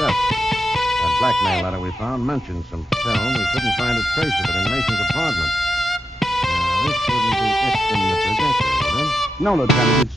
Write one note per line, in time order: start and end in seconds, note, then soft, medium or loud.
0.09 0.31 B4 medium
0.31 0.51 A4 medium
0.52 0.75 A4 medium
0.76 1.59 B4 medium
2.93 3.16 D5 medium
3.15 3.35 F5 medium
3.36 3.58 F5 medium
3.58 3.79 G5 loud
3.79 4.22 F5 medium
4.23 4.45 G5 medium
4.45 4.66 F5 medium
4.67 4.89 E5 medium
4.89 5.09 F5 medium
5.11 5.95 F5 medium
6.23 6.43 B4 medium
6.44 6.87 C5 medium
6.87 7.09 D5 loud
7.09 7.31 B4 medium
7.32 7.75 G4 medium
7.75 7.94 A4 medium
7.95 8.36 A4 medium
8.40 8.60 B4 medium
8.61 8.81 C5 medium
8.81 9.23 D5 medium
9.70 10.03 D3 loud
9.70 10.03 A3 medium
9.70 10.03 D4 loud
9.70 10.03 E4 medium
9.70 10.03 E5 medium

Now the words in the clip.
up. That blackmail letter we found mentioned some film. We couldn't find a trace of it in Mason's apartment. Now, this wouldn't be it in the projector, would it? No, Lieutenant, it's